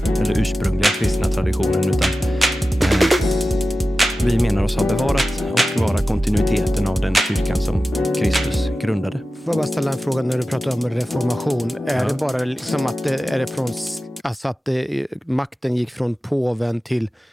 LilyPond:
<<
  \new Staff \with { instrumentName = "Grand piano" } { \time 4/4 \key fis \phrygian \tempo 4 = 152 <e fis a cis' fis'>8. <e fis a cis' fis'>4. r16 <e fis a cis' fis'>4~ <e fis a cis' fis'>16 r16 | <d fis b cis' fis'>8. <d fis b cis' fis'>8. <d fis b cis' fis'>4.~ <d fis b cis' fis'>16 r8. | <e fis a cis' fis'>8. <e fis a cis' fis'>4. r16 <e fis a cis' fis'>4~ <e fis a cis' fis'>16 r16 | <e g b d' g'>8. <e g b d' g'>8. <e g b d' g'>4.~ <e g b d' g'>16 r8. |
<e fis a cis' fis'>8. <e fis a cis' fis'>4. r16 <e fis a cis' fis'>4~ <e fis a cis' fis'>16 r16 | <d fis b cis' fis'>8. <d fis b cis' fis'>8. <d fis b cis' fis'>4.~ <d fis b cis' fis'>16 r8. | <e a cis' fis'>4~ <e a cis' fis'>16 r16 <e a cis' fis'>4 <e a cis' fis'>4~ <e a cis' fis'>16 r16 | <e b d' g'>4. r16 <e b d' e'>4.~ <e b d' e'>16 r8 |
<e a cis' fis'>4~ <e a cis' fis'>16 r16 <e a cis' fis'>4 <e a cis' fis'>4~ <e a cis' fis'>16 r16 | }
  \new Staff \with { instrumentName = "808-style bass" } { \clef bass \time 4/4 \key fis \phrygian fis,,8. fis,,8. fis,,8 r8 fis,,8 fis,,8 b,,8~ | b,,16 r8 b,,8. b,,4 b,,16 b,,16 b,,4 | fis,,8 a,,16 fis,,8. fis,,4 fis,,8 fis,,8 e,,8~ | e,,8. e,,4 b,8. e,16 e,16 e,,8 e,,8 |
fis,,8. fis,,8. fis,,8 r8 fis,,8 fis,,8 b,,8~ | b,,16 r8 b,,8. b,,8 r2 | r1 | r1 |
r1 | }
  \new DrumStaff \with { instrumentName = "Drums" } \drummode { \time 4/4 hh16 hh16 hh16 hh16 hh16 hh16 hh8 <hc hh>16 hh16 hh16 hh16 hh16 hh8 hh16 | hh16 hh16 hh16 hh16 <hc hh>16 hh16 hh8 <hc hh>16 hh16 hh16 hh16 <hh sn>16 <hh sn>16 sn16 <hh sn>16 | cymc16 hh16 hh16 hh16 hh16 hh16 hh8 <hc hh>16 hh16 hh16 hh16 hh16 hh8 hh16 | hh16 hh16 hh16 hh16 <hc hh>16 hh16 hh8 <hc hh>16 hh16 hh16 hh16 hh16 hh8 hh16 |
hh16 hh16 hh16 hh16 hh16 hh16 hh8 <hc hh>16 hh16 hh16 hh16 hh16 hh8 hh16 | hh16 hh16 hh16 hh16 <hc hh>16 hh16 hh8 r4 r4 | hh16 hh16 hh16 hh16 hh16 hh16 hh8 hh16 hh16 hh16 hh16 hh16 hh8 hh16 | hh16 hh16 hh16 hh16 hh16 hh16 hh8 hh16 hh16 hh16 hh16 hh16 hh8 hh16 |
hh16 hh16 hh16 hh16 hh16 hh16 hh8 hh16 hh16 hh16 hh16 hh16 hh8 hh16 | }
>>